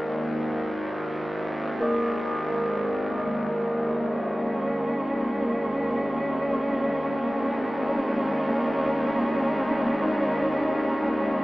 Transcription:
Already playing: synth drone G#1 D#2, singing bowl A#3 A#4
1.81 cello section G#3, singing bowl A#3 A#4
2.50 cello section A#3
4.08 cello section C#4
7.68 cello section D#4

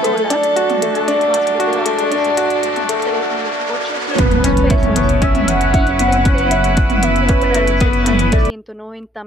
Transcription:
Already playing: string quartet A3 A4, riser
0.04 detuned saw bass D2, string quartet F#3, upright piano A3, closed hi-hat
0.18 closed hi-hat
0.30 upright piano D4, closed hi-hat
0.43 closed hi-hat
0.56 upright piano F#4, closed hi-hat
0.70 closed hi-hat, mid tom
0.82 upright piano A3, closed hi-hat
0.91 string quartet D4
0.95 closed hi-hat
1.08 upright piano D4, closed hi-hat
1.21 closed hi-hat
1.34 closed hi-hat
1.47 closed hi-hat
1.59 upright piano F#4, closed hi-hat
1.73 closed hi-hat
1.85 upright piano A3, closed hi-hat
1.99 closed hi-hat
2.11 upright piano D4, closed hi-hat
2.24 closed hi-hat
2.37 upright piano F#4, closed hi-hat
2.50 closed hi-hat
2.63 closed hi-hat
2.76 closed hi-hat, mid tom
2.89 upright piano A3, closed hi-hat
3.02 closed hi-hat
4.11 soft synth lead C#5
4.18 detuned saw bass F#1, upright piano B3, soft synth lead B4, kick, closed hi-hat, impact
4.31 string quartet C#4, closed hi-hat
4.44 upright piano C#4, closed hi-hat
4.57 closed hi-hat
4.70 upright piano E4, soft synth lead C#5, kick, closed hi-hat
4.83 closed hi-hat, mid tom
4.87 string quartet E4
4.96 upright piano B3, closed hi-hat
5.09 string quartet B4, closed hi-hat
5.22 upright piano C#4, soft synth lead E5, kick, closed hi-hat
5.35 closed hi-hat, mid tom
5.48 soft synth lead F#5, closed hi-hat
5.61 closed hi-hat
5.74 upright piano E4, kick, closed hi-hat
5.87 closed hi-hat
5.99 upright piano B3, soft synth lead F#5, closed hi-hat
6.12 closed hi-hat
6.25 upright piano C#4, kick, closed hi-hat
6.38 closed hi-hat
6.51 upright piano E4, closed hi-hat
6.64 closed hi-hat
6.77 kick, closed hi-hat
6.90 closed hi-hat, mid tom
7.03 upright piano B3, soft synth lead E5, closed hi-hat
7.16 closed hi-hat
7.29 upright piano C#4, soft synth lead B4, kick, closed hi-hat
7.42 closed hi-hat
7.54 upright piano E4, closed hi-hat
7.67 closed hi-hat
7.80 upright piano B3, kick, closed hi-hat
7.93 closed hi-hat
8.06 closed hi-hat, mid tom
8.19 closed hi-hat
8.32 detuned saw bass B1, upright piano A3, soft synth lead D5, kick, closed hi-hat
8.45 closed hi-hat

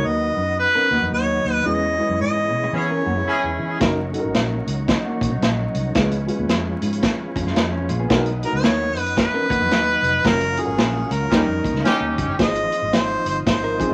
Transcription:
Already playing: upright piano F#3 B3 D#4 A#4, tonewheel organ F#3 B3 D#4
0.04 fingered electric bass D#2, harmonica D#5
0.37 fingered electric bass F#2
0.59 harmonica B4
0.75 clean electric guitar C#4 A#4
0.91 fingered electric bass D#2, clean electric guitar A#3 F#4
1.01 fingered electric bass F2, clean electric guitar F#3 D#4
1.12 fingered electric bass D#2, harmonica C#5
1.45 fingered electric bass D#2
1.53 harmonica B4
1.65 fingered electric bass E2, tonewheel organ E3 G#3 B3 C#4, upright piano G#3 C#4 E4 B4, harmonica D#5
1.98 upright piano G#3 C#4 E4 B4
2.09 fingered electric bass F#2
2.20 fingered electric bass G#2, harmonica D#5
2.52 fingered electric bass B2
2.64 clean electric guitar G#3 E4
2.73 fingered electric bass E3, clean electric guitar B3 G#4, horn section C#4 E4 G#4, harmonica C#5
2.91 clean electric guitar C#4 A#4
3.06 fingered electric bass F#2, clean electric guitar A#3 F#4
3.17 clean electric guitar G#3 E4
3.27 horn section C#4 E4 G#4
3.44 fingered electric bass E2
3.59 fingered electric bass E3
3.79 fingered electric bass F#1, tonewheel organ D#3 F#3 A#3, upright piano F#3 C#4 D#4 A#4, kick, snare, closed hi-hat
4.12 upright piano F#3 C#4 D#4 A4, closed hi-hat
4.20 upright piano A#4
4.24 fingered electric bass G#1
4.34 fingered electric bass A#1, snare, closed hi-hat
4.67 fingered electric bass C#2, closed hi-hat
4.88 clean electric guitar F#3 D#4, kick, snare, closed hi-hat
5.06 clean electric guitar A#3 F#4
5.21 fingered electric bass A#1, kick, closed hi-hat
5.31 fingered electric bass B1, clean electric guitar F#3 D#4
5.41 fingered electric bass A#1, snare, closed hi-hat
5.74 fingered electric bass C2, closed hi-hat
5.95 fingered electric bass C#2, tonewheel organ F3 G#3 B3, upright piano G#3 C#4 F4 B4, kick, snare, closed hi-hat
6.11 closed hi-hat
6.27 upright piano G#3 C#4 F4 B4, closed hi-hat
6.39 fingered electric bass D#2
6.49 fingered electric bass F2, snare, closed hi-hat
6.82 fingered electric bass G#2, closed hi-hat
6.93 closed hi-hat
7.03 kick, snare, closed hi-hat
7.36 fingered electric bass F2, clean electric guitar F3 C#4, kick, closed hi-hat
7.46 fingered electric bass F#2, clean electric guitar G#3 F4, snare
7.56 fingered electric bass F2, clean electric guitar D#4, snare, closed hi-hat
7.73 clean electric guitar F3 C#4
7.89 fingered electric bass A#1, clean electric guitar G#3 F4, closed hi-hat
8.00 clean electric guitar B3 G#4
8.09 fingered electric bass B1, upright piano F#3 B3 D#4 A#4, tonewheel organ F#3 D#4, kick, snare, closed hi-hat
8.26 closed hi-hat
8.43 upright piano F#3 B3 D#4 A#4, harmonica A#4, closed hi-hat
8.53 fingered electric bass C#2, harmonica C#5
8.64 fingered electric bass D#2, snare, closed hi-hat
8.96 fingered electric bass F#2, harmonica B4, closed hi-hat
9.06 closed hi-hat
9.17 harmonica B4, kick, snare, closed hi-hat
9.34 clean electric guitar C#4 A#4
9.50 fingered electric bass D#2, clean electric guitar A#3 F#4, kick, closed hi-hat
9.60 fingered electric bass F2, clean electric guitar F#3 D#4
9.70 fingered electric bass D#2, snare, closed hi-hat
10.02 fingered electric bass F1, closed hi-hat
10.24 fingered electric bass F#1, upright piano F#3 C#4 F4 A#4, tonewheel organ C#4 F4, harmonica A#4, kick, snare, closed hi-hat
10.41 closed hi-hat
10.57 upright piano F#3 C#4 F4 A4, harmonica G#4, closed hi-hat
10.65 fingered electric bass G#1, upright piano A#4
10.77 fingered electric bass A#1, snare, closed hi-hat
11.10 fingered electric bass C#2, harmonica A#4, closed hi-hat
11.30 fingered electric bass D#2, upright piano F3 C#4 D#4 A#4, tonewheel organ G3 D#4, horn section C#4 D#4 G4, kick, snare, closed hi-hat
11.38 upright piano G3
11.47 fingered electric bass F2
11.64 fingered electric bass D#2, kick, closed hi-hat
11.74 fingered electric bass C#2, snare
11.85 horn section C#4 D#4 G4, snare, closed hi-hat
12.01 fingered electric bass D#2
12.18 fingered electric bass F#1, kick, closed hi-hat
12.28 fingered electric bass G1
12.39 fingered electric bass G#1, tonewheel organ D#3 F3 C4 D#4, upright piano F3 C4 D#4 G#4, harmonica D#5, kick, snare, closed hi-hat
12.55 closed hi-hat
12.72 closed hi-hat
12.82 fingered electric bass G#1
12.93 harmonica C5, snare, closed hi-hat
13.25 fingered electric bass G1, harmonica C5, closed hi-hat
13.46 fingered electric bass G#1, harmonica C5, kick, snare, closed hi-hat
13.64 clean electric guitar A#4
13.79 upright piano F3 C4 D#4 G#4, clean electric guitar C4 G#4, kick, closed hi-hat
13.89 fingered electric bass G1

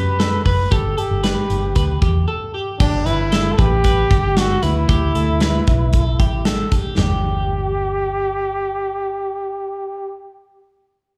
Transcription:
Already playing: fingered electric bass F#2, clean electric guitar G4, trumpet B4
0.20 clean electric guitar A4, snare, closed hi-hat
0.45 fingered electric bass F#1, trumpet B4, clean electric guitar B4, kick, open hi-hat
0.71 fingered electric bass G1, clean electric guitar G4, trumpet A4, kick, closed hi-hat
0.97 trumpet G4, clean electric guitar A4, closed hi-hat
1.11 fingered electric bass G1
1.24 clean electric guitar B4, snare, closed hi-hat
1.50 fingered electric bass G1, closed hi-hat
1.75 fingered electric bass D2, clean electric guitar B4, kick, closed hi-hat
2.02 fingered electric bass E2, clean electric guitar G4, kick, closed hi-hat
2.28 clean electric guitar A4
2.54 clean electric guitar G4
2.80 fingered electric bass G1, trumpet D4, clean electric guitar G4, kick, crash
3.06 fingered electric bass G1, trumpet E4, clean electric guitar B4, closed hi-hat
3.32 clean electric guitar A4, snare, closed hi-hat
3.52 trumpet A4
3.58 fingered electric bass A1, trumpet G4, clean electric guitar B4, kick, closed hi-hat
3.84 clean electric guitar B4, kick, closed hi-hat
4.10 fingered electric bass G1, clean electric guitar G4, kick, closed hi-hat
4.37 trumpet F#4, clean electric guitar A4, snare, closed hi-hat
4.63 fingered electric bass D2, trumpet E4, clean electric guitar B4, closed hi-hat
4.89 fingered electric bass D2, clean electric guitar G4, kick, closed hi-hat
5.15 fingered electric bass D2, clean electric guitar A4, closed hi-hat
5.40 clean electric guitar B4, snare, closed hi-hat
5.67 fingered electric bass B1, kick, closed hi-hat
5.93 clean electric guitar A4, kick, closed hi-hat
6.20 fingered electric bass A1, clean electric guitar G4, kick, closed hi-hat
6.45 clean electric guitar A4, snare, closed hi-hat
6.72 clean electric guitar G4, kick, closed hi-hat
6.97 fingered electric bass G1, clean electric guitar G4, trumpet G4, snare, floor tom

